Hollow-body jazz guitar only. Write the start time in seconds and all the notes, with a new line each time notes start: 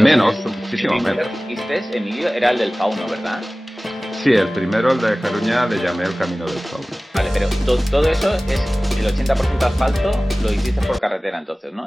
Already playing: G3 G4 C5 D5 E5
0.17 G3 G4 A#4 D5
0.22 E5
1.05 G3 G4 A#4 C5 D5 E5
1.23 A3 A4 C5 E5 G5
1.56 A3 A4 C5 E5
1.61 G5
2.43 A3 A4 C5 E5
2.48 G5
2.96 A3 A4 C5 E5
3.01 G5
3.84 A3 A4 C5 E5 G5
4.02 A3 A4 C5 E5 G5
4.35 F3 F4 A4 D5
4.40 G5
5.22 F3 F4 A4 D5
5.27 G5
5.75 F3 F4 A4 D5
5.80 G5
7.14 G3 G4 A4 A#4
7.18 C5 F5
8.02 G3 G4 A4 A#4 C5
8.06 F5
8.54 G3 G4 A4 A#4 C5
8.59 F5
9.43 G3 G4 A4 A#4 C5 F5
9.60 G3 G4 A4 A#4 C5 F5
9.93 G3 G4 A#4 D5
9.98 E5
10.80 G3 G4 A#4 D5
10.85 E5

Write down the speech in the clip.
menos, muchísimo el menos. que hiciste, Emilio, era el del fauno, ¿verdad? Sí, el primero, el de Caruña, le llamé el camino del fauno. Vale, pero todo eso es el 80% asfalto, lo hiciste por carretera entonces, ¿no?